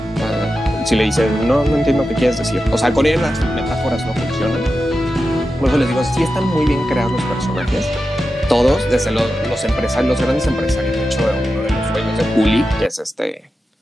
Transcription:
Already playing: A2 E3 A3 C#4 E4 A4 E5
0.04 A1
0.16 A2 E3 A3 E4, snare, open hi-hat
0.20 C#4 C#5
0.32 E5
0.42 A2 E3 A3 C#4 E4 F#5
0.57 G#5
0.65 A1 A2 E3 A3 C#4 E4, kick, open hi-hat
0.90 C#2 A2 E3 C#4 E4
0.96 A3
1.06 F#5
1.16 A2 E3 A3 C#4 E4 E5, snare, open hi-hat
1.40 A1 A2 E3 A3 C#4 E4 E5
1.64 A1 A2 E3 A3 C#4 E4, kick, open hi-hat
1.89 A2 E3 A3 C#4 E4
2.04 A1
2.13 A2 E3 A3 C#4 E4, snare, open hi-hat
2.39 A2 E3 A3 C#4 E4
2.55 snare
2.64 A2 E3 A3 C#4 E4, kick, open hi-hat
2.90 F#1 A2 E3 A3 C#4 E4
3.14 A2 E3 A3 C#4 E4, snare, open hi-hat
3.40 E1 E2 B2 E3 G#3 B3 E4 G#4 F#5, kick
3.65 E1 E2 B2 E3 G#3 B3 E4, open hi-hat
3.89 E2 B2 E3 G#3 B3 E4
4.05 E1
4.15 E2 B2 E3 G#3 B3 E4 E5, snare, open hi-hat
4.30 C#5
4.39 E2 E3 G#3 B3 E4 C#5
4.43 B2
4.55 B4
4.63 E1 E2 B2 E3 G#3 B3 E4, kick, open hi-hat
4.67 E2 B2
4.89 G#1 E2 E3 G#3 B3 E4
4.93 B2
5.05 snare
5.15 E2 B2 E3 G#3 B3 E4, snare, open hi-hat
5.41 E1 E2 B2 E3 G#3 B3 E4
5.65 B1 B2 F#3 B3 D#4 F#4 D#5, kick, open hi-hat
5.69 C#5
5.91 B2 F#3 B3 D#4 F#4 G#5
6.04 B1
6.15 B2 F#3 D#4 F#4 B5, snare, open hi-hat
6.41 B2 F#3 B3 D#4 F#4 B5
6.56 snare
6.66 B2 F#3 B3 D#4 F#4, kick, open hi-hat
6.90 B1 B2 F#3 B3 D#4 F#4
7.16 B2 F#3 B3 D#4 F#4, snare, open hi-hat
7.41 B1 B2 F#3 B3 D#4 F#4
7.65 G1 G2 D3 G3 B3 D4 G4 B4 D5 B5, kick, crash
7.91 G3 B3 D4 G4, ride
7.97 D5
8.15 G2 D3 G3 B3 D4 G4, ride
8.19 C#5, snare
8.41 G1 G3 B3 D4 G4 D5, kick, ride
8.57 snare
8.66 G1 G3 B3 D4 G4 B4, kick, ride
8.92 G3 B3 D4 G4, ride
9.07 snare
9.18 G2 D3 G3 B3 D4 G4 C#5, snare, ride
9.43 G3 B3 D4 G4 E5, ride
9.68 C2 C3 E3 G3 C4 E4 C5 D5 G5 C6, kick, ride
9.94 G3 C4 E4, ride
10.18 C3 E3 G3 C4 E4 C5, snare, ride
10.44 E2 G3 C4 E4 C5, kick, ride
10.67 C2 E3 G3 C4 E4, kick, ride
10.94 C2 G3 C4 E4, ride
11.19 C3 E3 G3 C4 E4, snare, ride
11.43 G3 C4 E4, ride
11.69 A1 A2 E3 A3 C#4 E4 A4 C#5 A5 C#6, kick, ride
11.95 A3 E4 D#5, ride
12.20 A2 E3 A3 C#4 C#5, snare, ride
12.24 E4
12.45 A1 A2 E3 A3 C#4 E4 A4 E5, kick, ride
12.70 A1 E3 A3 C#4 E4 C#5, kick, ride

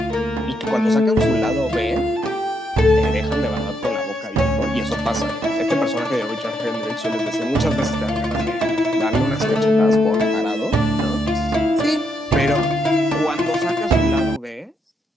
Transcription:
Already playing: D2 F5
0.10 A#3 A#4
0.37 frame drum
0.63 A3 A4, frame drum
1.16 D2 E5, frame drum, darbuka dum
1.21 E4
1.43 darbuka tek, frame drum
1.69 F4 F5, darbuka ka
1.96 darbuka tek, frame drum
2.16 A5
2.22 G4 G5, darbuka tek, frame drum
2.37 darbuka ka
2.76 D2 A4 A5, frame drum, darbuka dum
3.03 E5, darbuka tek, frame drum
3.29 D4 D5, darbuka ka
3.57 darbuka tek, frame drum
3.82 C#4 C#5, darbuka tek, frame drum
3.98 darbuka ka
4.36 D2 C#4 C#5, frame drum, darbuka dum
4.61 C#5, darbuka tek, frame drum
4.88 D4 D5, darbuka ka
4.99 D4
5.06 D4
5.14 D4, darbuka tek, frame drum
5.21 D4
5.29 D4
5.41 E4 E5, darbuka tek, frame drum
5.57 darbuka ka
5.68 C#4 C#5
5.95 D4 C#5
6.05 D4 D5
6.13 D4
6.22 D4
6.29 D4
6.38 D4
6.45 D4
6.53 D4
6.60 D4
6.67 D4
6.74 D4
6.83 D4
6.90 D4
7.02 E4 E5
7.12 E4
7.19 E4
7.26 E4
7.33 E4
7.42 E4
7.55 D2 D4 D5, frame drum, darbuka dum
7.62 D4
7.71 D4
7.78 D4, darbuka tek, frame drum
7.86 D4
7.93 D4
8.08 F4 F5
8.16 F4
8.24 F4
8.31 F4 F5, darbuka tek, frame drum
8.39 F4 E5
8.47 F4 F5
8.60 E4 E5, darbuka tek, frame drum
8.69 E4
8.78 E4
8.85 E4, darbuka ka
8.93 E4
9.00 E4
9.13 D3 D4 D5, frame drum, darbuka dum
9.40 A3, darbuka tek, frame drum
9.49 G3
9.53 A3 A4
9.61 A#4
9.68 A4
9.93 darbuka tek, frame drum
10.14 F4
10.20 E4 E5, darbuka tek, frame drum
10.46 E5, darbuka ka
10.72 D2 D4 D5, frame drum, darbuka dum
10.99 darbuka tek, frame drum
11.26 F4 F5
11.52 E4, darbuka tek, frame drum
11.78 D4 D5, darbuka tek, frame drum
12.06 darbuka ka
12.31 D3 F4 F5, frame drum, darbuka dum
12.40 F4
12.48 F4
12.55 F4, darbuka tek, frame drum
12.63 F4
12.71 F4
12.84 E4 F5, darbuka ka
12.95 E5
13.11 D4, darbuka tek, frame drum
13.37 F4 F5, darbuka tek, frame drum
13.46 F4
13.54 F4
13.62 F4 F5
13.69 F4
13.77 F4
13.90 D2 E4 E5, frame drum, darbuka dum
14.17 G5, darbuka tek, frame drum

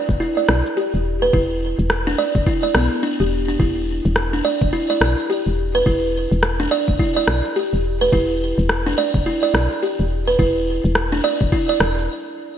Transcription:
0.09 E1, kick, cabasa
0.20 E4, cabasa
0.37 D5, cabasa
0.49 B1, cross-stick
0.66 cabasa
0.77 G4, cabasa
0.94 E1, cabasa
1.22 B4, cabasa
1.33 E1 E4, kick, cabasa
1.51 cabasa
1.79 E1, cabasa
1.90 cross-stick, cabasa
2.07 D4, cabasa
2.18 D5
2.35 E1, kick, cabasa
2.46 E4, kick, cabasa
2.63 D5, cabasa
2.75 B1 B3, cross-stick
2.93 cabasa
3.03 D4, cabasa
3.20 E1 G4, cabasa
3.48 D4, cabasa
3.60 E1 E4, kick, cabasa
3.77 cabasa
4.05 E1, cabasa
4.16 cross-stick, cabasa
4.33 D4, cabasa
4.45 D5
4.61 E1, kick, cabasa
4.73 E4, cabasa
4.90 D5, cabasa
5.01 B1, cross-stick
5.19 cabasa
5.30 G4, cabasa
5.46 E1, cabasa
5.75 B4, cabasa
5.86 E1 E4, kick, cabasa
6.04 cabasa
6.32 E1, cabasa
6.43 cross-stick, cabasa
6.60 D4, cabasa
6.71 D5
6.88 E1, kick, cabasa
6.99 E4, kick, cabasa
7.17 D5, cabasa
7.28 B1, cross-stick
7.45 cabasa
7.56 G4, cabasa
7.73 E1, cabasa
8.01 B4, cabasa
8.12 E1 E4, kick, cabasa
8.30 cabasa
8.58 E1, cabasa
8.69 cross-stick, cabasa
8.86 D4, cabasa
8.98 D5
9.14 E1, kick, cabasa
9.26 E4, cabasa
9.43 D5, cabasa
9.54 B1, cross-stick
9.72 cabasa
9.83 G4, cabasa
9.99 E1, cabasa
10.27 B4, cabasa
10.39 E1 E4, kick, cabasa
10.57 cabasa
10.84 E1, cabasa
10.95 cross-stick, cabasa
11.12 D4, cabasa
11.24 D5
11.41 E1, kick, cabasa
11.52 E4, kick, cabasa
11.69 D5, cabasa
11.80 E1, cross-stick
11.98 cabasa

